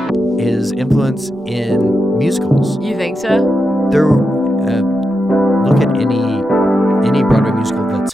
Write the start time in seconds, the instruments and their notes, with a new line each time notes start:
0.09 electric grand piano G3 B3 D4 F#4 A4, ambient pad G3 B3 A4 F#5, closed hi-hat
0.31 closed hi-hat
0.50 closed hi-hat
0.71 closed hi-hat
0.91 snare, closed hi-hat
1.11 closed hi-hat
1.31 closed hi-hat
1.51 closed hi-hat
1.69 electric grand piano G3 B3 D4 F#4 A4, closed hi-hat
1.91 closed hi-hat
2.11 closed hi-hat
2.31 closed hi-hat
2.51 snare, closed hi-hat
2.71 closed hi-hat
2.90 closed hi-hat
3.11 closed hi-hat
3.29 electric grand piano G3 C4 D4 E4 B4, ambient pad C4 B4 E5, closed hi-hat
3.51 closed hi-hat
3.70 closed hi-hat
3.90 closed hi-hat
4.10 snare, closed hi-hat
4.31 closed hi-hat
4.50 closed hi-hat
4.71 closed hi-hat
4.91 closed hi-hat
5.11 closed hi-hat
5.29 electric grand piano G3 C4 D4 E4 B4, closed hi-hat
5.51 closed hi-hat
5.71 snare, closed hi-hat
5.92 closed hi-hat
6.11 closed hi-hat
6.31 closed hi-hat
6.49 electric grand piano G3 B3 D4 E4 A4, ambient pad B3 A4 D5, closed hi-hat
6.71 closed hi-hat
6.90 closed hi-hat
7.11 closed hi-hat
7.31 snare, closed hi-hat
7.51 closed hi-hat
7.71 closed hi-hat
7.91 closed hi-hat